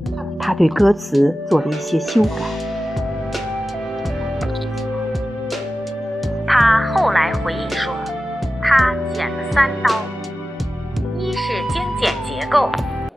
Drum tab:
CC |------------|x-----------|------------|------------|
HH |x-x-x-x-x-x-|x-x-x-x-x-x-|x-x-x-x-x-x-|x-x-x-x-x-x-|
SD |---------o-o|------o-----|------o-----|------o-----|
BD |o---o-------|o---o-----o-|o---o-----o-|o---o-----o-|

CC |------------|------------|
HH |x-x-x-x-x-x-|x-x-x-x-x-x-|
SD |------o-----|------o-----|
BD |o---o-----o-|o---o-----o-|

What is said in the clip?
他对歌词做了一些修改。他后来回忆说，他剪了三刀：一是精简结构，